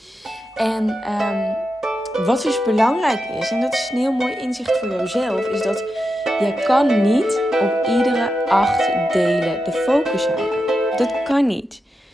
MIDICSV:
0, 0, Header, 1, 3, 480
1, 0, Start_track
1, 0, Tempo, 632911
1, 906, Time_signature, 2, 2, 24, 8
1, 8581, End_track
2, 0, Start_track
2, 0, Title_t, "Charango"
2, 0, Program_c, 0, 24
2, 189, Note_on_c, 0, 78, 62
2, 196, Note_on_c, 0, 81, 68
2, 411, Note_off_c, 0, 78, 0
2, 426, Note_on_c, 0, 74, 62
2, 429, Note_off_c, 0, 81, 0
2, 432, Note_on_c, 0, 78, 68
2, 650, Note_off_c, 0, 74, 0
2, 661, Note_off_c, 0, 78, 0
2, 669, Note_on_c, 0, 74, 55
2, 672, Note_on_c, 0, 78, 57
2, 891, Note_off_c, 0, 74, 0
2, 905, Note_on_c, 0, 69, 58
2, 908, Note_off_c, 0, 78, 0
2, 911, Note_on_c, 0, 76, 63
2, 1356, Note_off_c, 0, 69, 0
2, 1357, Note_off_c, 0, 76, 0
2, 1388, Note_on_c, 0, 74, 62
2, 1392, Note_on_c, 0, 69, 50
2, 1612, Note_off_c, 0, 69, 0
2, 1620, Note_off_c, 0, 74, 0
2, 1626, Note_on_c, 0, 71, 50
2, 1634, Note_on_c, 0, 74, 55
2, 1850, Note_off_c, 0, 71, 0
2, 1866, Note_on_c, 0, 67, 54
2, 1868, Note_on_c, 0, 71, 61
2, 1875, Note_off_c, 0, 74, 0
2, 2090, Note_off_c, 0, 67, 0
2, 2107, Note_on_c, 0, 81, 72
2, 2111, Note_on_c, 0, 78, 55
2, 2113, Note_off_c, 0, 71, 0
2, 2332, Note_off_c, 0, 78, 0
2, 2350, Note_on_c, 0, 79, 74
2, 2353, Note_on_c, 0, 76, 56
2, 2354, Note_off_c, 0, 81, 0
2, 2573, Note_off_c, 0, 76, 0
2, 2580, Note_off_c, 0, 79, 0
2, 2589, Note_on_c, 0, 79, 70
2, 2594, Note_on_c, 0, 76, 56
2, 2814, Note_off_c, 0, 76, 0
2, 2823, Note_off_c, 0, 79, 0
2, 2826, Note_on_c, 0, 78, 75
2, 2831, Note_on_c, 0, 75, 62
2, 3164, Note_off_c, 0, 75, 0
2, 3180, Note_off_c, 0, 78, 0
2, 3188, Note_on_c, 0, 78, 78
2, 3196, Note_on_c, 0, 75, 52
2, 3525, Note_off_c, 0, 75, 0
2, 3548, Note_on_c, 0, 76, 64
2, 3551, Note_on_c, 0, 72, 51
2, 3559, Note_off_c, 0, 78, 0
2, 3595, Note_off_c, 0, 76, 0
2, 3604, Note_off_c, 0, 72, 0
2, 3604, Note_on_c, 0, 76, 48
2, 3657, Note_off_c, 0, 76, 0
2, 3666, Note_on_c, 0, 76, 50
2, 3714, Note_off_c, 0, 76, 0
2, 3723, Note_on_c, 0, 76, 45
2, 3775, Note_off_c, 0, 76, 0
2, 3784, Note_on_c, 0, 76, 46
2, 3829, Note_off_c, 0, 76, 0
2, 3838, Note_on_c, 0, 76, 42
2, 3890, Note_off_c, 0, 76, 0
2, 3899, Note_on_c, 0, 76, 47
2, 3951, Note_off_c, 0, 76, 0
2, 3960, Note_on_c, 0, 76, 41
2, 4008, Note_off_c, 0, 76, 0
2, 4017, Note_on_c, 0, 76, 45
2, 4068, Note_off_c, 0, 76, 0
2, 4078, Note_on_c, 0, 76, 41
2, 4126, Note_off_c, 0, 76, 0
2, 4135, Note_on_c, 0, 76, 47
2, 4186, Note_off_c, 0, 76, 0
2, 4195, Note_on_c, 0, 76, 46
2, 4245, Note_off_c, 0, 76, 0
2, 4254, Note_on_c, 0, 76, 50
2, 4301, Note_off_c, 0, 76, 0
2, 4310, Note_on_c, 0, 76, 45
2, 4358, Note_off_c, 0, 76, 0
2, 4367, Note_on_c, 0, 76, 50
2, 4423, Note_off_c, 0, 76, 0
2, 4747, Note_on_c, 0, 69, 62
2, 4748, Note_on_c, 0, 76, 64
2, 4749, Note_on_c, 0, 64, 67
2, 4752, Note_on_c, 0, 74, 73
2, 4752, Note_on_c, 0, 78, 76
2, 4970, Note_off_c, 0, 76, 0
2, 4976, Note_off_c, 0, 64, 0
2, 4977, Note_off_c, 0, 74, 0
2, 4979, Note_on_c, 0, 76, 47
2, 4981, Note_off_c, 0, 78, 0
2, 4983, Note_off_c, 0, 69, 0
2, 4985, Note_on_c, 0, 64, 53
2, 4986, Note_on_c, 0, 74, 54
2, 4990, Note_on_c, 0, 78, 58
2, 5089, Note_off_c, 0, 78, 0
2, 5095, Note_off_c, 0, 74, 0
2, 5098, Note_on_c, 0, 78, 44
2, 5101, Note_off_c, 0, 64, 0
2, 5103, Note_off_c, 0, 76, 0
2, 5104, Note_on_c, 0, 74, 43
2, 5110, Note_on_c, 0, 64, 37
2, 5221, Note_off_c, 0, 64, 0
2, 5221, Note_off_c, 0, 74, 0
2, 5222, Note_off_c, 0, 78, 0
2, 5224, Note_on_c, 0, 69, 60
2, 5227, Note_on_c, 0, 76, 67
2, 5230, Note_on_c, 0, 64, 66
2, 5231, Note_on_c, 0, 74, 69
2, 5232, Note_on_c, 0, 78, 69
2, 5452, Note_off_c, 0, 76, 0
2, 5454, Note_off_c, 0, 64, 0
2, 5459, Note_off_c, 0, 74, 0
2, 5460, Note_off_c, 0, 78, 0
2, 5461, Note_on_c, 0, 76, 45
2, 5463, Note_on_c, 0, 64, 50
2, 5465, Note_off_c, 0, 69, 0
2, 5468, Note_on_c, 0, 74, 57
2, 5469, Note_on_c, 0, 78, 56
2, 5573, Note_off_c, 0, 78, 0
2, 5578, Note_off_c, 0, 74, 0
2, 5581, Note_off_c, 0, 64, 0
2, 5582, Note_on_c, 0, 78, 45
2, 5583, Note_off_c, 0, 76, 0
2, 5587, Note_on_c, 0, 74, 40
2, 5590, Note_on_c, 0, 64, 36
2, 5696, Note_off_c, 0, 64, 0
2, 5701, Note_on_c, 0, 67, 64
2, 5704, Note_off_c, 0, 74, 0
2, 5704, Note_off_c, 0, 78, 0
2, 5704, Note_on_c, 0, 76, 69
2, 5706, Note_on_c, 0, 64, 80
2, 5707, Note_on_c, 0, 71, 73
2, 5707, Note_on_c, 0, 79, 80
2, 5932, Note_off_c, 0, 76, 0
2, 5936, Note_off_c, 0, 64, 0
2, 5938, Note_off_c, 0, 79, 0
2, 5939, Note_off_c, 0, 71, 0
2, 5941, Note_on_c, 0, 76, 53
2, 5943, Note_off_c, 0, 67, 0
2, 5945, Note_on_c, 0, 64, 57
2, 5948, Note_on_c, 0, 71, 54
2, 5950, Note_on_c, 0, 79, 54
2, 6054, Note_off_c, 0, 79, 0
2, 6061, Note_off_c, 0, 71, 0
2, 6063, Note_off_c, 0, 76, 0
2, 6063, Note_on_c, 0, 79, 49
2, 6065, Note_off_c, 0, 64, 0
2, 6070, Note_on_c, 0, 71, 42
2, 6075, Note_on_c, 0, 64, 40
2, 6174, Note_off_c, 0, 64, 0
2, 6177, Note_off_c, 0, 71, 0
2, 6180, Note_off_c, 0, 79, 0
2, 6181, Note_on_c, 0, 76, 67
2, 6182, Note_on_c, 0, 67, 65
2, 6183, Note_on_c, 0, 64, 67
2, 6186, Note_on_c, 0, 71, 76
2, 6189, Note_on_c, 0, 79, 70
2, 6409, Note_off_c, 0, 76, 0
2, 6414, Note_off_c, 0, 64, 0
2, 6417, Note_off_c, 0, 71, 0
2, 6419, Note_off_c, 0, 79, 0
2, 6419, Note_on_c, 0, 76, 51
2, 6423, Note_off_c, 0, 67, 0
2, 6423, Note_on_c, 0, 64, 57
2, 6427, Note_on_c, 0, 71, 57
2, 6428, Note_on_c, 0, 79, 53
2, 6533, Note_off_c, 0, 79, 0
2, 6541, Note_off_c, 0, 76, 0
2, 6542, Note_off_c, 0, 71, 0
2, 6542, Note_on_c, 0, 79, 46
2, 6543, Note_off_c, 0, 64, 0
2, 6551, Note_on_c, 0, 71, 46
2, 6555, Note_on_c, 0, 64, 41
2, 6654, Note_off_c, 0, 71, 0
2, 6658, Note_off_c, 0, 64, 0
2, 6663, Note_off_c, 0, 79, 0
2, 6664, Note_on_c, 0, 71, 66
2, 6666, Note_on_c, 0, 78, 68
2, 6667, Note_on_c, 0, 64, 79
2, 6670, Note_on_c, 0, 75, 76
2, 6672, Note_on_c, 0, 76, 76
2, 6889, Note_off_c, 0, 78, 0
2, 6891, Note_off_c, 0, 64, 0
2, 6897, Note_off_c, 0, 75, 0
2, 6898, Note_on_c, 0, 78, 53
2, 6899, Note_off_c, 0, 76, 0
2, 6900, Note_on_c, 0, 64, 57
2, 6903, Note_off_c, 0, 71, 0
2, 6906, Note_on_c, 0, 75, 56
2, 6908, Note_on_c, 0, 76, 56
2, 7008, Note_off_c, 0, 76, 0
2, 7015, Note_off_c, 0, 75, 0
2, 7017, Note_on_c, 0, 76, 49
2, 7021, Note_off_c, 0, 64, 0
2, 7021, Note_off_c, 0, 78, 0
2, 7024, Note_on_c, 0, 75, 45
2, 7029, Note_on_c, 0, 64, 38
2, 7134, Note_off_c, 0, 64, 0
2, 7138, Note_off_c, 0, 75, 0
2, 7140, Note_off_c, 0, 76, 0
2, 7141, Note_on_c, 0, 71, 62
2, 7142, Note_on_c, 0, 78, 72
2, 7143, Note_on_c, 0, 64, 67
2, 7147, Note_on_c, 0, 75, 72
2, 7149, Note_on_c, 0, 76, 68
2, 7376, Note_off_c, 0, 78, 0
2, 7379, Note_off_c, 0, 64, 0
2, 7382, Note_off_c, 0, 71, 0
2, 7383, Note_off_c, 0, 75, 0
2, 7385, Note_on_c, 0, 78, 50
2, 7386, Note_off_c, 0, 76, 0
2, 7388, Note_on_c, 0, 64, 56
2, 7392, Note_on_c, 0, 75, 54
2, 7395, Note_on_c, 0, 76, 60
2, 7491, Note_off_c, 0, 76, 0
2, 7497, Note_off_c, 0, 75, 0
2, 7500, Note_on_c, 0, 76, 46
2, 7503, Note_off_c, 0, 64, 0
2, 7504, Note_off_c, 0, 78, 0
2, 7506, Note_on_c, 0, 75, 48
2, 7512, Note_on_c, 0, 64, 40
2, 7616, Note_off_c, 0, 76, 0
2, 7619, Note_off_c, 0, 64, 0
2, 7624, Note_off_c, 0, 75, 0
2, 7625, Note_on_c, 0, 72, 68
2, 7625, Note_on_c, 0, 76, 70
2, 7628, Note_on_c, 0, 64, 79
2, 7629, Note_on_c, 0, 69, 70
2, 7629, Note_on_c, 0, 81, 76
2, 7854, Note_off_c, 0, 76, 0
2, 7858, Note_off_c, 0, 64, 0
2, 7862, Note_off_c, 0, 69, 0
2, 7863, Note_off_c, 0, 72, 0
2, 7863, Note_on_c, 0, 76, 51
2, 7865, Note_off_c, 0, 81, 0
2, 7867, Note_on_c, 0, 64, 51
2, 7872, Note_on_c, 0, 69, 57
2, 7874, Note_on_c, 0, 81, 63
2, 7966, Note_off_c, 0, 81, 0
2, 7973, Note_off_c, 0, 69, 0
2, 7975, Note_on_c, 0, 81, 47
2, 7977, Note_off_c, 0, 64, 0
2, 7982, Note_off_c, 0, 76, 0
2, 7982, Note_on_c, 0, 69, 45
2, 7986, Note_on_c, 0, 64, 40
2, 8095, Note_off_c, 0, 64, 0
2, 8096, Note_off_c, 0, 69, 0
2, 8098, Note_off_c, 0, 81, 0
2, 8099, Note_on_c, 0, 72, 68
2, 8101, Note_on_c, 0, 76, 68
2, 8104, Note_on_c, 0, 64, 68
2, 8105, Note_on_c, 0, 69, 70
2, 8106, Note_on_c, 0, 81, 69
2, 8325, Note_off_c, 0, 76, 0
2, 8328, Note_off_c, 0, 64, 0
2, 8331, Note_off_c, 0, 69, 0
2, 8333, Note_off_c, 0, 81, 0
2, 8334, Note_on_c, 0, 76, 52
2, 8337, Note_on_c, 0, 64, 52
2, 8340, Note_off_c, 0, 72, 0
2, 8340, Note_on_c, 0, 69, 53
2, 8342, Note_on_c, 0, 81, 47
2, 8442, Note_off_c, 0, 81, 0
2, 8447, Note_off_c, 0, 69, 0
2, 8451, Note_on_c, 0, 81, 44
2, 8454, Note_off_c, 0, 64, 0
2, 8456, Note_on_c, 0, 69, 41
2, 8457, Note_off_c, 0, 76, 0
2, 8463, Note_on_c, 0, 64, 38
2, 8563, Note_off_c, 0, 69, 0
2, 8569, Note_off_c, 0, 64, 0
2, 8572, Note_off_c, 0, 81, 0
2, 8581, End_track
3, 0, Start_track
3, 0, Title_t, "Pan flute"
3, 0, Program_c, 1, 75
3, 4027, Note_on_c, 1, 69, 86
3, 4476, Note_off_c, 1, 69, 0
3, 4512, Note_on_c, 1, 76, 87
3, 4958, Note_off_c, 1, 76, 0
3, 4998, Note_on_c, 1, 74, 97
3, 5441, Note_off_c, 1, 74, 0
3, 5478, Note_on_c, 1, 69, 81
3, 5712, Note_on_c, 1, 71, 85
3, 5723, Note_off_c, 1, 69, 0
3, 5948, Note_off_c, 1, 71, 0
3, 5959, Note_on_c, 1, 71, 93
3, 6401, Note_off_c, 1, 71, 0
3, 6433, Note_on_c, 1, 78, 94
3, 6877, Note_off_c, 1, 78, 0
3, 6905, Note_on_c, 1, 75, 90
3, 7154, Note_off_c, 1, 75, 0
3, 7379, Note_on_c, 1, 71, 80
3, 7604, Note_off_c, 1, 71, 0
3, 7625, Note_on_c, 1, 72, 90
3, 7847, Note_off_c, 1, 72, 0
3, 7868, Note_on_c, 1, 69, 89
3, 8276, Note_on_c, 1, 78, 61
3, 8287, Note_off_c, 1, 69, 0
3, 8345, Note_on_c, 1, 76, 89
3, 8356, Note_off_c, 1, 78, 0
3, 8581, Note_off_c, 1, 76, 0
3, 8581, End_track
0, 0, End_of_file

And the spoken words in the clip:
En um, wat dus belangrijk is, en dat is een heel mooi inzicht voor jouzelf, is dat je kan niet op iedere acht delen de focus houden. Dat kan niet.